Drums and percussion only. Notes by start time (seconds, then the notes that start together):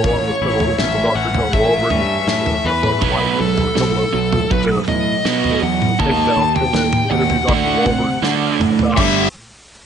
0.04 kick, floor tom
0.60 floor tom
0.79 snare
1.34 floor tom
1.53 kick
1.90 floor tom
2.28 snare
2.46 floor tom
2.83 mid tom
3.02 kick, floor tom
3.57 floor tom
3.77 snare
4.33 floor tom
4.51 kick
4.88 floor tom
5.25 snare
5.44 floor tom
5.82 mid tom
6.00 kick, floor tom
6.56 floor tom
6.75 snare
6.93 mid tom
7.30 floor tom
7.49 kick
7.86 kick, floor tom, mid tom
8.23 snare
8.61 mid tom
8.79 floor tom
8.97 kick, crash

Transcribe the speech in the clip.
along with several other people, Dr. John Walvoord and uh, Dr. Robert Lightner, and there were a couple other students there. They, they came to Dallas Seminary to interview Dr. Walvoord about